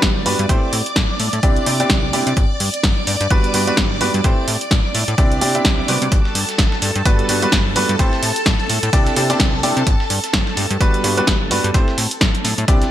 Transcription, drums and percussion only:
0.02 kick, snare, closed hi-hat
0.26 open hi-hat
0.39 closed hi-hat
0.49 kick, closed hi-hat
0.73 open hi-hat
0.86 closed hi-hat
0.96 kick, snare, closed hi-hat
1.20 open hi-hat
1.33 closed hi-hat
1.43 kick, closed hi-hat
1.56 closed hi-hat
1.66 open hi-hat
1.80 closed hi-hat
1.90 kick, snare, closed hi-hat
2.13 open hi-hat
2.27 closed hi-hat
2.37 kick, closed hi-hat
2.60 open hi-hat
2.74 closed hi-hat
2.83 kick, snare, closed hi-hat
3.07 open hi-hat
3.21 closed hi-hat
3.30 kick, closed hi-hat
3.44 closed hi-hat
3.54 open hi-hat
3.67 closed hi-hat
3.77 kick, snare, closed hi-hat
4.01 open hi-hat
4.14 closed hi-hat
4.24 kick, closed hi-hat
4.48 open hi-hat
4.61 closed hi-hat
4.71 kick, snare, closed hi-hat
4.95 open hi-hat
5.08 closed hi-hat
5.18 kick, closed hi-hat
5.32 closed hi-hat
5.41 open hi-hat
5.55 closed hi-hat
5.65 kick, snare, closed hi-hat
5.88 open hi-hat
6.02 closed hi-hat
6.12 kick, closed hi-hat
6.25 snare
6.35 closed hi-hat, open hi-hat
6.49 snare, closed hi-hat
6.58 kick, snare, closed hi-hat
6.72 snare
6.82 closed hi-hat, open hi-hat
6.96 closed hi-hat
7.05 kick, closed hi-hat
7.19 closed hi-hat
7.29 closed hi-hat, open hi-hat
7.42 closed hi-hat
7.52 kick, snare, closed hi-hat
7.76 closed hi-hat, open hi-hat
7.89 closed hi-hat
7.99 kick, closed hi-hat
8.13 snare
8.23 open hi-hat
8.36 closed hi-hat
8.46 kick, snare, closed hi-hat
8.60 closed hi-hat
8.70 closed hi-hat, open hi-hat
8.83 closed hi-hat
8.93 kick, closed hi-hat
9.06 snare, closed hi-hat
9.16 closed hi-hat, open hi-hat
9.30 snare, closed hi-hat
9.40 kick, snare, closed hi-hat
9.63 closed hi-hat, open hi-hat
9.77 closed hi-hat
9.87 kick, closed hi-hat
10.00 snare
10.10 closed hi-hat, open hi-hat
10.24 snare, closed hi-hat
10.33 kick, snare, closed hi-hat
10.47 snare
10.57 closed hi-hat, open hi-hat
10.71 closed hi-hat
10.81 kick, closed hi-hat
10.94 closed hi-hat
11.04 closed hi-hat, open hi-hat
11.17 closed hi-hat
11.27 kick, snare, closed hi-hat
11.51 closed hi-hat, open hi-hat
11.64 closed hi-hat
11.74 kick, closed hi-hat
11.88 snare
11.98 open hi-hat
12.11 closed hi-hat
12.21 kick, snare, closed hi-hat
12.35 closed hi-hat
12.44 snare, closed hi-hat, open hi-hat
12.58 closed hi-hat
12.68 kick, closed hi-hat
12.82 snare, closed hi-hat

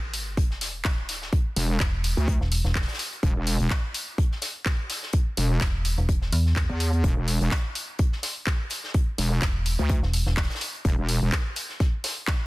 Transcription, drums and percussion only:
0.13 closed hi-hat, open hi-hat
0.37 kick, closed hi-hat
0.51 snare
0.61 snare, closed hi-hat, open hi-hat
0.85 kick, snare, clap, closed hi-hat
1.09 snare, closed hi-hat, open hi-hat
1.22 snare
1.32 kick, closed hi-hat
1.56 closed hi-hat, open hi-hat
1.80 kick, snare, clap, closed hi-hat
2.04 closed hi-hat, open hi-hat
2.17 closed hi-hat
2.28 kick, closed hi-hat
2.41 snare
2.52 closed hi-hat, open hi-hat
2.65 snare
2.75 kick, snare, clap, closed hi-hat
2.81 snare, closed hi-hat
2.88 snare, closed hi-hat
2.94 snare, closed hi-hat
2.99 snare, closed hi-hat, open hi-hat
3.13 closed hi-hat
3.23 kick, closed hi-hat
3.47 closed hi-hat, open hi-hat
3.60 closed hi-hat
3.71 kick, snare, clap, closed hi-hat
3.94 closed hi-hat, open hi-hat
4.18 kick, closed hi-hat
4.32 snare
4.42 snare, closed hi-hat, open hi-hat
4.66 kick, snare, clap, closed hi-hat
4.90 snare, closed hi-hat, open hi-hat
5.03 snare
5.13 kick, closed hi-hat
5.37 closed hi-hat, open hi-hat
5.61 kick, snare, clap, closed hi-hat
5.85 closed hi-hat, open hi-hat
5.98 closed hi-hat
6.09 kick, closed hi-hat
6.22 snare
6.32 closed hi-hat, open hi-hat
6.46 snare
6.55 kick, snare, clap, closed hi-hat
6.80 snare, closed hi-hat, open hi-hat
6.93 closed hi-hat
7.04 kick, closed hi-hat
7.28 closed hi-hat, open hi-hat
7.41 closed hi-hat
7.51 kick, snare, clap, closed hi-hat
7.75 closed hi-hat, open hi-hat
7.99 kick, closed hi-hat
8.12 snare
8.23 snare, closed hi-hat, open hi-hat
8.47 kick, snare, clap, closed hi-hat
8.70 snare, closed hi-hat, open hi-hat
8.84 snare
8.94 kick, closed hi-hat
9.18 closed hi-hat, open hi-hat
9.42 kick, snare, clap, closed hi-hat
9.66 closed hi-hat, open hi-hat
9.79 closed hi-hat
9.89 kick, closed hi-hat
10.03 snare
10.13 closed hi-hat, open hi-hat
10.26 snare
10.37 kick, snare, clap, closed hi-hat
10.43 snare, closed hi-hat
10.50 snare, closed hi-hat
10.55 snare, closed hi-hat
10.61 snare, closed hi-hat, open hi-hat
10.75 closed hi-hat
10.85 kick, closed hi-hat
11.09 closed hi-hat, open hi-hat
11.22 closed hi-hat
11.32 kick, snare, clap, closed hi-hat
11.56 closed hi-hat, open hi-hat
11.69 snare
11.80 kick, snare, closed hi-hat
12.04 snare, closed hi-hat, open hi-hat
12.28 kick, snare, clap, closed hi-hat

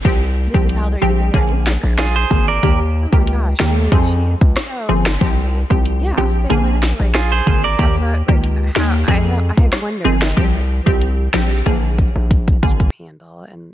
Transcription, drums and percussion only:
0.05 kick, closed hi-hat
0.54 kick
0.69 closed hi-hat
1.34 kick, closed hi-hat
1.67 snare
1.98 cross-stick, snare, closed hi-hat
2.31 kick
2.63 kick, closed hi-hat
3.13 kick
3.27 closed hi-hat
3.60 snare
3.92 kick, closed hi-hat
4.41 kick
4.57 cross-stick, snare, closed hi-hat
5.06 snare
5.21 kick, closed hi-hat
5.71 kick
5.85 closed hi-hat
6.50 closed hi-hat
6.83 snare
7.14 cross-stick, snare, closed hi-hat
7.47 kick
7.79 kick, closed hi-hat
8.29 kick
8.44 closed hi-hat
8.76 snare
9.08 kick, closed hi-hat
9.57 kick
9.73 cross-stick, snare, closed hi-hat
10.22 snare
10.37 kick, closed hi-hat
10.87 kick
11.01 closed hi-hat
11.34 snare
11.66 kick, closed hi-hat
11.98 kick
12.31 kick, closed hi-hat
12.48 kick
12.63 kick
12.80 kick

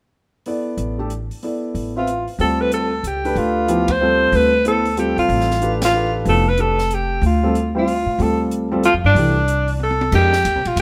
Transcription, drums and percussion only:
0.46 open hi-hat
0.78 closed hi-hat
1.10 closed hi-hat
1.31 open hi-hat
1.43 open hi-hat
1.75 open hi-hat
2.07 closed hi-hat
2.28 open hi-hat
2.39 open hi-hat
2.72 closed hi-hat
3.04 closed hi-hat
3.25 open hi-hat
3.36 open hi-hat
3.68 closed hi-hat
3.88 kick, ride
4.33 open hi-hat
4.65 closed hi-hat
4.85 open hi-hat
4.97 closed hi-hat
5.18 open hi-hat
5.30 open hi-hat
5.41 snare
5.51 snare
5.62 closed hi-hat
5.82 snare, ride
6.25 open hi-hat
6.58 closed hi-hat
6.78 snare
6.91 closed hi-hat
7.23 open hi-hat
7.55 closed hi-hat
7.88 open hi-hat
8.19 open hi-hat
8.51 closed hi-hat
8.83 closed hi-hat
9.16 open hi-hat
9.48 closed hi-hat
9.68 open hi-hat
9.80 high tom
9.91 high tom
10.01 high tom
10.12 kick, crash
10.33 snare
10.45 hi-hat pedal, ride
10.65 ride
10.77 hi-hat pedal, ride

